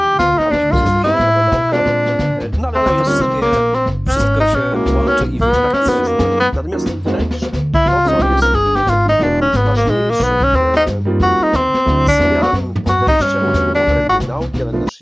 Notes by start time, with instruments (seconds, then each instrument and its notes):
Already playing: upright bass D#2, tenor saxophone G4
0.19 upright bass D2, tenor saxophone F4, kick, snare, hi-hat pedal
0.38 tenor saxophone D#4, muted upright bass stroke, snare
0.51 upright bass D#2, tenor saxophone D4, brush sweep, kick, snare
0.62 upright bass D2
0.71 upright bass A#1, grand piano G3 A#3 D4 F4, tenor saxophone F4, kick, ride
0.84 upright bass G2, hi-hat pedal
1.04 grand piano G3 B3 C4 E4, tenor saxophone E4, snare
1.19 upright bass A2, brush sweep, kick, snare
1.52 upright bass B2, kick, snare, hi-hat pedal
1.72 grand piano G#3 C4 D4 F4, tenor saxophone D4, snare
1.85 upright bass A#2, brush sweep, kick, snare
2.06 snare
2.19 upright bass D3, kick, snare, hi-hat pedal
2.29 upright bass A#2
2.40 upright bass G#2, snare
2.52 upright bass D#2, brush sweep, kick, snare
2.75 tenor saxophone C4
2.85 upright bass D2, kick, snare, hi-hat pedal
3.05 grand piano G3 A#3 C4 D#4 F4, tenor saxophone C#4, snare
3.19 upright bass C2, tenor saxophone C4, brush sweep, kick, snare
3.30 snare
3.41 tenor saxophone A#3, snare
3.52 upright bass A#1, kick, snare, hi-hat pedal
3.73 tenor saxophone C4, snare
3.85 upright bass F#1, brush sweep, kick, snare
4.06 tenor saxophone C#4, kick
4.19 upright bass G#1, kick, snare, hi-hat pedal
4.40 tenor saxophone D#4
4.52 upright bass A#1, tenor saxophone C#4, brush sweep, kick, snare
4.72 grand piano G#3 A#3 C#4 E4 F#4, tenor saxophone A#3
4.86 upright bass C2, kick, snare, hi-hat pedal
5.05 grand piano A#3 B3 C#4 D#4 F#4, tenor saxophone C#4, muted upright bass stroke, snare
5.19 upright bass B1, brush sweep, kick, snare
5.40 tenor saxophone B3, kick
5.52 upright bass D#2, kick, snare, hi-hat pedal
5.73 tenor saxophone C#4, muted upright bass stroke, snare
5.85 upright bass F2, grand piano A#3 B3 C#4 D#4 F#4, tenor saxophone B3, brush sweep, kick, snare
6.07 tenor saxophone A#3
6.18 upright bass F#2, grand piano A#3 B3 C#4 D#4 G#4, kick, snare, hi-hat pedal
6.30 snare
6.40 tenor saxophone B3, snare
6.52 upright bass D#2, brush sweep, kick, snare
6.72 grand piano F#3 A#3 C#4 D#4 F4
6.86 upright bass F#2, kick, snare, hi-hat pedal
7.06 grand piano G#3 A#3 C4 D#4 F#4, snare
7.18 upright bass D#2, snare
7.31 snare
7.42 snare
7.52 upright bass D2, snare, hi-hat pedal
7.74 tenor saxophone E4, kick, crash
7.86 upright bass C#2, tenor saxophone F4, brush sweep, kick, snare
8.05 grand piano G#3 C4 C#4 D#4 F4, tenor saxophone D#4
8.19 upright bass C2, tenor saxophone G4, kick, snare, hi-hat pedal
8.31 snare
8.42 tenor saxophone A#4, snare
8.52 upright bass G1, tenor saxophone G#4, brush sweep, kick, snare
8.65 snare
8.76 tenor saxophone G4, snare
8.86 upright bass G#1, tenor saxophone F4, kick, snare, hi-hat pedal
9.08 tenor saxophone D#4, snare
9.19 upright bass E1, grand piano G#3 B3 D4 E4 F#4, brush sweep, kick, snare
9.23 tenor saxophone D4
9.41 tenor saxophone C#4
9.53 upright bass G#1, tenor saxophone B3, kick, snare, hi-hat pedal
9.64 snare
9.75 tenor saxophone A#3, snare
9.86 upright bass A#1, brush sweep, kick, snare
9.90 tenor saxophone G#3
10.10 tenor saxophone A#3
10.20 upright bass B1, kick, snare, hi-hat pedal
10.24 tenor saxophone B3
10.40 tenor saxophone C#4, kick, snare
10.53 upright bass D#2, tenor saxophone C4, brush sweep, kick, snare
10.74 tenor saxophone D#4, snare
10.86 upright bass G2, kick, snare, hi-hat pedal
11.05 grand piano G3 A#3 C4 D#4 F4
11.19 upright bass F2, tenor saxophone F#4, brush sweep, kick, snare
11.39 tenor saxophone D#4, muted upright bass stroke
11.53 upright bass D#2, tenor saxophone C4, kick, snare, hi-hat pedal
11.74 muted upright bass stroke, snare
11.85 upright bass D2, grand piano F#3 A3 C4 D4 E4, brush sweep, kick, snare
12.07 tenor saxophone D4, kick
12.19 upright bass E2, grand piano F#3 A3 C4 D4 E4, snare, hi-hat pedal
12.42 tenor saxophone F#4, snare
12.52 upright bass F#2, snare
12.75 floor tom
12.86 upright bass F#2, tenor saxophone F#4, snare, hi-hat pedal
13.07 tenor saxophone D#4, muted upright bass stroke, kick, crash
13.19 upright bass G2, tenor saxophone C#4, brush sweep, kick, snare
13.40 grand piano D3 G3 A3 B3 F#4
13.53 upright bass E2, kick, snare, hi-hat pedal
13.74 tenor saxophone D4, snare
13.86 upright bass D2, brush sweep, kick, snare
13.97 upright bass B1
14.08 upright bass G1, tenor saxophone F#4
14.20 upright bass C2, kick, snare, hi-hat pedal
14.40 snare
14.53 upright bass B1, brush sweep, kick, snare
14.72 grand piano F3 A3 B3 D4 F4